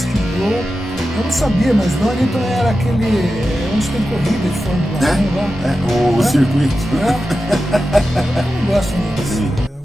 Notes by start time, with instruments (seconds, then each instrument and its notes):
Already playing: fingered electric bass B1, distorted electric guitar B2 F#3 B3
0.15 fingered electric bass F#2, distorted electric guitar F#3 C#4 F#4, kick, ride bell
0.97 fingered electric bass E2, distorted electric guitar E3 B3 E4, snare, ride bell
1.38 fingered electric bass C#2, distorted electric guitar C#3 G#3 C#4, kick
1.80 snare
2.01 snare
2.20 fingered electric bass F#2, distorted electric guitar F#3 C#4 F#4, high tom
2.41 high tom
2.61 fingered electric bass B1, distorted electric guitar B2 F#3, mid tom
2.82 mid tom
3.02 fingered electric bass A2, distorted electric guitar A3 E4 A4, floor tom
3.23 floor tom
3.42 fingered electric bass C#1, distorted electric guitar C#2 G#2 C#3, kick, crash
4.25 snare, ride bell
4.47 snare
4.65 fingered electric bass G1, distorted electric guitar G2 D3 G3, kick
5.06 fingered electric bass F#1, distorted electric guitar F#2 C#3 F#3, kick, ride bell
5.88 fingered electric bass C#1, distorted electric guitar C#2 G#2 C#3, snare, ride bell
6.70 fingered electric bass A1, distorted electric guitar A2 E3 A3, kick, ride bell
7.51 fingered electric bass G1, distorted electric guitar G2 D3 G3, snare, ride bell
7.93 fingered electric bass E1, distorted electric guitar E2 B2 E3, kick, crash
8.74 fingered electric bass A1, distorted electric guitar A2 E3 A3, kick
9.16 fingered electric bass C#1, distorted electric guitar C#2 G#2, snare, ride bell
9.57 fingered electric bass B1, distorted electric guitar B2 F#3 B3, kick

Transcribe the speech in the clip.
Skid Row. Eu não sabia, mas Donington era aquele é, onde tem corrida de Fórmula 1 lá. É, é, o É? circuito. É. É porque eu não gosto muito disso. Sim. Eu